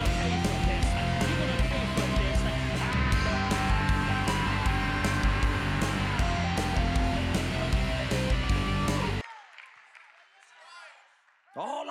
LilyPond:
<<
  \new Staff \with { instrumentName = "Lead electric guitar" } { \time 4/4 \key f \lydian \tempo 4 = 156 f''8 g''4. f''4 c''4 | e''2.~ e''8 r8 | r16. e''32 g''8 g''8 a''4 g''8 b''8 a''8 | g''4. r2 r8 |
\tuplet 3/2 { f''8. r16 g''8~ } g''8 f''4 d''8 \tuplet 3/2 { e''4 e''8~ } | \tuplet 3/2 { e''4 d''8 } c''8 d''2 r8 | }
  \new Staff \with { instrumentName = "Distorted electric guitar" } { \clef bass \time 4/4 \key f \lydian <f, c f>2.~ <f, c f>8 <f, c f>8 | <c g c'>2.~ <c g c'>8 <c g c'>8 | <g, d g>2.~ <g, d g>8 <g, d g>8 | <g, d g>2.~ <g, d g>8 <g, d g>8 |
<f, c f>2.~ <f, c f>8 <f, c f>8 | <c g c'>2 <g, d g>2 | }
  \new Staff \with { instrumentName = "Distorted electric guitar" } { \clef bass \time 4/4 \key f \lydian <f, c f>2~ <f, c f>8 <f, c f>8 <f, c f>4 | <c g c'>2~ <c g c'>8 <c g c'>8 <c g c'>4 | <g, d g>2~ <g, d g>8 <g, d g>8 <g, d g>4 | <g, d g>2~ <g, d g>8 <g, d g>8 <g, d g>4 |
<f, c f>2~ <f, c f>8 <f, c f>8 <f, c f>4 | <c g c'>2 <g, d g>2 | }
  \new Staff \with { instrumentName = "Distorted electric guitar" } { \clef bass \time 4/4 \key f \lydian <f, c f>2.~ <f, c f>8 <f, c f>8 | <c g c'>2.~ <c g c'>8 <c g c'>8 | <g, d g>2.~ <g, d g>8 <g, d g>8 | <g, d g>2.~ <g, d g>8 <g, d g>8 |
<f, c f>2.~ <f, c f>8 <f, c f>8 | <c g c'>2 <g, d g>2 | }
  \new Staff \with { instrumentName = "Fingered electric bass" } { \clef bass \time 4/4 \key f \lydian f,,8 f,8 f,,8 f,,8 f,,8 f,,8 f,,8 b,,8 | c,8 c,8 c,8 c,8 c,8 c,8 c,8 c,8 | g,,8 g,8 g,,8 g,,8 g,,8 g,,8 g,,8 g,,8 | g,,8 g,,8 g,,8 g,,8 g,,8 g,,8 g,,8 g,,8 |
f,,8 f,8 f,,8 f,,8 f,,8 f,,8 f,,8 f,,8 | c,8 c,8 c,8 c,8 g,,8 g,,8 g,,8 g,,8 | }
  \new DrumStaff \with { instrumentName = "Drums" } \drummode { \time 4/4 <cymc bd>4 <hho sn>8 bd8 <hho bd>4 <hho sn>4 | <hho bd>4 <hho sn>8 bd8 <hho bd>4 sn8 tomfh8 | <cymc bd>4 <hho sn>8 bd8 <hho bd>4 <hho sn>4 | <hho bd>4 <hho sn>8 bd8 <hho bd>4 <hho sn>4 |
<cymc bd>4 <hho sn>8 bd8 <hho bd>4 <hho sn>4 | <hho bd>4 <hho sn>8 bd8 <hho bd>4 <hho sn>4 | }
>>